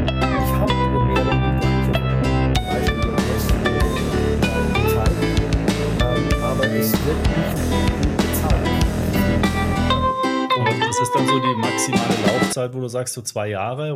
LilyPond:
<<
  \new Staff \with { instrumentName = "Clean electric guitar" } { \time 4/4 \key c \lydian \tempo 4 = 96 e''16 c''8. b'8. a'16 g'4 e''8. r16 | fis''8 d''4~ d''16 d''16 c''16 d''8. b'8 a'8~ | a'4. d''8 d''8 e''4 r8 | r2. g'8. c''16~ |
c''8. b'16 a'16 b'8. c''16 a'8. g'8 e''8 | }
  \new Staff \with { instrumentName = "Steel-string acoustic guitar" } { \time 4/4 \key c \lydian r16 <c' e' g' c''>16 r8 <c' e' g' c''>16 r8 <c' e' g' c''>16 r8 <c' e' g' c''>16 r8. <c' e' g' c''>16 r16 | r16 <a, d a fis'>16 r8 <a, d a fis'>16 r8 <a, d a fis'>16 r8 <a, d a fis'>16 r8. <a, d a fis'>16 r16 | r16 <a d' e' a'>16 r8 <a d' e' a'>16 r8 <a d' e' a'>16 r8 <a d' e' a'>16 r8. <e g b e'>16 r16 | r16 <e g b e'>16 r8 <e g b e'>16 r8 <e g b e'>16 r8 <e g b e'>16 r8. <e g b e'>16 r16 |
r16 <c' e' g' c''>16 r8 <c' e' g' c''>16 r8 <c' e' g' c''>16 r8 <c' e' g' c''>16 r8. <c' e' g' c''>16 r16 | }
  \new Staff \with { instrumentName = "Fingered electric bass" } { \clef bass \time 4/4 \key c \lydian c,8 c,8 c,8 c,8 c,8 c,8 c,8 c,8 | d,,8 d,,8 d,,8 d,,8 d,,8 d,,8 d,,8 d,,8 | a,,8 a,,8 a,,8 a,,8 a,,8 a,8 d,,8 e,,8 | e,,8 e,,8 e,,8 e,,8 e,,8 e,,8 e,,8 e,,8 |
r1 | }
  \new DrumStaff \with { instrumentName = "Drums" } \drummode { \time 4/4 r4 r4 r4 r4 | <hho bd>8 bd16 bd16 <hho sn>8 bd8 <hho bd>16 sn8. <hho sn>4 | <hho bd>8 bd16 bd16 <hho sn>8 bd8 <hho bd>4 <hho sn>8 bd8 | hho8 bd16 bd16 <hho sn>8 bd8 <hho bd>4 <hho sn>4 |
r4 r4 r4 sn16 sn16 sn16 sn16 | }
>>